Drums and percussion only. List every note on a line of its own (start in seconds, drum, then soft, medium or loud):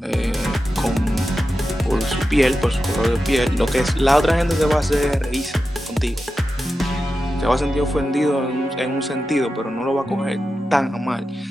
0.13 kick loud
0.13 closed hi-hat medium
0.24 closed hi-hat medium
0.34 cross-stick soft
0.34 open hi-hat loud
0.34 ride medium
0.45 clap soft
0.45 closed hi-hat medium
0.55 kick loud
0.55 cross-stick medium
0.55 clap loud
0.55 closed hi-hat medium
0.65 closed hi-hat medium
0.76 open hi-hat loud
0.76 ride medium
0.86 cross-stick soft
0.86 closed hi-hat medium
0.97 kick loud
0.97 closed hi-hat medium
1.07 cross-stick medium
1.07 closed hi-hat medium
1.17 open hi-hat loud
1.17 ride medium
1.28 closed hi-hat medium
1.38 kick loud
1.38 cross-stick soft
1.38 clap loud
1.38 closed hi-hat medium
1.49 closed hi-hat medium
1.59 cross-stick medium
1.59 open hi-hat medium
1.59 ride medium
1.70 closed hi-hat medium
1.80 kick loud
1.80 closed hi-hat medium
1.90 cross-stick soft
1.90 closed hi-hat medium
2.01 open hi-hat loud
2.01 ride medium
2.11 cross-stick medium
2.11 closed hi-hat medium
2.22 kick loud
2.22 clap loud
2.22 closed hi-hat medium
2.32 closed hi-hat medium
2.42 cross-stick soft
2.42 open hi-hat loud
2.42 ride medium
2.53 closed hi-hat medium
2.63 kick loud
2.63 cross-stick medium
2.63 closed hi-hat medium
2.74 closed hi-hat medium
2.84 open hi-hat loud
2.84 ride medium
2.95 cross-stick soft
2.95 closed hi-hat medium
3.05 kick loud
3.05 clap loud
3.05 closed hi-hat medium
3.15 cross-stick medium
3.15 closed hi-hat medium
3.26 open hi-hat loud
3.26 ride medium
3.36 closed hi-hat medium
3.47 kick loud
3.47 cross-stick soft
3.47 closed hi-hat medium
3.57 closed hi-hat medium
3.67 cross-stick medium
3.67 open hi-hat loud
3.67 ride medium
3.78 clap soft
3.78 closed hi-hat medium
3.88 kick loud
3.88 clap loud
3.88 closed hi-hat medium
3.99 cross-stick soft
3.99 closed hi-hat medium
4.09 open hi-hat loud
4.09 ride medium
4.20 cross-stick medium
4.20 closed hi-hat medium
4.30 kick loud
4.30 closed hi-hat medium
4.40 closed hi-hat medium
4.51 cross-stick soft
4.51 open hi-hat loud
4.51 ride medium
4.61 closed hi-hat medium
4.72 kick loud
4.72 cross-stick medium
4.72 clap loud
4.72 closed hi-hat medium
4.82 closed hi-hat medium
4.92 open hi-hat loud
4.92 ride medium
5.03 cross-stick soft
5.03 closed hi-hat medium
5.13 kick loud
5.13 closed hi-hat medium
5.24 cross-stick medium
5.24 closed hi-hat medium
5.34 open hi-hat loud
5.34 ride medium
5.45 closed hi-hat medium
5.55 kick loud
5.55 cross-stick soft
5.55 clap loud
5.55 closed hi-hat medium
5.65 closed hi-hat medium
5.76 cross-stick medium
5.76 open hi-hat loud
5.76 ride medium
5.86 closed hi-hat medium
5.97 kick loud
5.97 closed hi-hat medium
6.07 cross-stick soft
6.07 closed hi-hat medium
6.17 open hi-hat loud
6.17 ride medium
6.28 cross-stick medium
6.28 closed hi-hat medium
6.38 kick loud
6.38 clap loud
6.38 closed hi-hat medium
6.49 closed hi-hat medium
6.59 cross-stick soft
6.59 open hi-hat medium
6.59 ride medium
6.70 closed hi-hat medium
6.80 snare loud